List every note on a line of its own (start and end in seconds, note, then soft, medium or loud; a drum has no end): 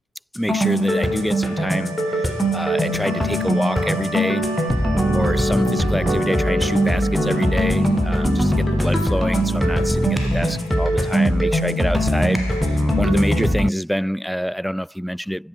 0.33 9.07 D5 medium
0.33 shaker soft
0.49 0.61 A3 medium
0.61 0.75 G3 medium
0.61 shaker medium
0.76 shaker soft
0.88 1.02 A4 medium
0.88 shaker soft
1.03 1.29 A4 medium
1.03 cajon bass medium
1.16 shaker medium
1.30 1.42 G3 medium
1.30 shaker soft
1.43 cajon slap medium
1.43 shaker soft
1.58 1.69 E3 medium
1.70 1.96 E3 medium
1.70 shaker medium
1.86 shaker soft
1.98 2.11 A4 medium
1.98 shaker soft
2.13 2.38 A4 medium
2.24 cajon bass medium
2.24 cajon slap medium
2.24 shaker medium
2.40 2.51 G3 medium
2.40 shaker soft
2.52 shaker soft
2.66 2.74 A4 medium
2.79 3.05 E3 medium
2.79 shaker medium
2.94 cajon slap medium
2.94 shaker soft
3.06 3.19 A3 medium
3.06 shaker soft
3.20 3.33 A3 loud
3.20 cajon bass medium
3.33 cajon slap medium
3.33 shaker medium
3.48 3.55 F#3 loud
3.48 shaker soft
3.62 shaker soft
3.76 3.83 A4 medium
3.76 cajon bass medium
3.88 4.14 E3 medium
3.88 shaker medium
4.04 shaker soft
4.15 4.29 A3 loud
4.15 shaker soft
4.30 4.42 F#4 medium
4.43 cajon slap medium
4.43 shaker medium
4.58 4.70 E3 loud
4.58 shaker soft
4.70 5.44 E1 medium
4.70 kick loud
4.70 shaker soft
4.85 4.97 A3 medium
4.95 6.02 D3 medium
4.95 6.03 G3 medium
4.95 5.11 G3 medium
4.95 6.03 A3 medium
4.95 6.04 B3 medium
4.95 shaker medium
4.99 6.04 F#4 loud
5.13 shaker soft
5.24 5.38 A4 medium
5.24 kick loud
5.24 shaker soft
5.39 5.65 A4 medium
5.39 cajon bass medium
5.52 5.70 B1 medium
5.52 shaker medium
5.66 5.78 G3 medium
5.66 shaker soft
5.79 6.07 G1 medium
5.79 kick medium
5.79 cajon slap medium
5.79 shaker soft
5.94 6.05 E3 medium
6.05 6.16 E1 medium
6.05 6.86 D3 medium
6.05 6.32 E3 loud
6.05 6.87 G3 medium
6.05 6.87 A3 medium
6.05 6.88 B3 medium
6.05 6.88 F#4 medium
6.05 shaker medium
6.22 shaker soft
6.33 6.46 A4 medium
6.33 kick loud
6.33 shaker soft
6.47 6.74 A4 medium
6.61 cajon bass medium
6.61 cajon slap medium
6.61 shaker medium
6.75 6.87 G3 medium
6.75 shaker soft
6.88 kick loud
6.88 shaker soft
7.02 7.10 A4 medium
7.14 9.04 D3 medium
7.14 7.41 E3 medium
7.14 9.05 G3 medium
7.14 9.05 A3 medium
7.14 9.05 B3 medium
7.14 shaker medium
7.18 9.06 F#4 medium
7.31 cajon slap medium
7.31 shaker soft
7.42 7.56 A3 medium
7.42 kick loud
7.42 shaker soft
7.57 7.69 A3 loud
7.57 cajon bass medium
7.70 7.88 G1 medium
7.70 cajon slap medium
7.70 shaker medium
7.85 7.92 G3 loud
7.85 shaker soft
7.97 kick medium
7.97 shaker soft
8.12 8.20 A4 medium
8.12 cajon bass medium
8.24 8.34 D2 medium
8.24 8.38 B3 medium
8.24 shaker medium
8.39 8.99 G1 medium
8.39 8.51 B3 medium
8.39 shaker soft
8.52 8.66 A3 medium
8.52 kick medium
8.52 shaker soft
8.67 8.78 G4 medium
8.79 8.93 E3 medium
8.79 cajon slap medium
8.79 shaker medium
8.94 9.01 E4 loud
8.94 shaker soft
9.07 9.81 A1 medium
9.07 kick loud
9.07 shaker soft
9.21 9.33 A3 medium
9.34 9.48 G3 medium
9.34 shaker medium
9.50 shaker soft
9.61 9.75 A4 medium
9.61 kick loud
9.61 shaker soft
9.76 10.02 A4 medium
9.76 cajon bass medium
9.89 10.07 E1 medium
9.89 shaker medium
10.04 10.15 G3 medium
10.04 shaker soft
10.16 10.43 C2 medium
10.16 finger snap medium
10.16 kick medium
10.16 cajon slap medium
10.16 shaker soft
10.31 10.42 E3 medium
10.43 10.52 A1 loud
10.43 10.69 E3 loud
10.43 shaker medium
10.59 shaker soft
10.71 10.84 A4 medium
10.71 kick loud
10.71 shaker soft
10.86 11.11 A4 medium
10.98 cajon bass medium
10.98 cajon slap medium
10.98 shaker medium
11.13 11.24 G3 medium
11.13 shaker soft
11.25 kick loud
11.25 shaker soft
11.40 11.47 A4 medium
11.53 11.78 E3 medium
11.53 shaker medium
11.68 shaker soft
11.80 11.93 A3 medium
11.80 kick loud
11.80 shaker soft
11.95 12.06 A3 loud
11.95 cajon bass loud
12.07 12.25 D2 medium
12.07 cajon slap medium
12.07 shaker medium
12.22 12.29 F#3 medium
12.22 cajon bass medium
12.22 shaker soft
12.34 finger snap medium
12.34 kick loud
12.34 shaker soft
12.50 12.56 A4 medium
12.50 cajon bass medium
12.61 13.36 D2 medium
12.61 12.87 E3 medium
12.61 cajon slap soft
12.61 shaker medium
12.77 shaker soft
12.89 13.03 A3 loud
12.89 kick loud
12.89 shaker soft
13.04 13.15 F#4 medium
13.17 cajon slap medium
13.17 shaker medium
13.32 13.44 E3 loud
13.32 shaker soft
13.44 13.69 E1 medium
13.44 kick loud
13.44 shaker soft
13.59 13.69 A3 medium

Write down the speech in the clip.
make sure that I do get some time. Uh, I tried to take a walk every day or some physical activity. I try and shoot baskets every day um, just to get the blood flowing, so I'm not sitting at the desk all the time. Make sure I get outside one of the major things has been uh, i don't know if you mentioned it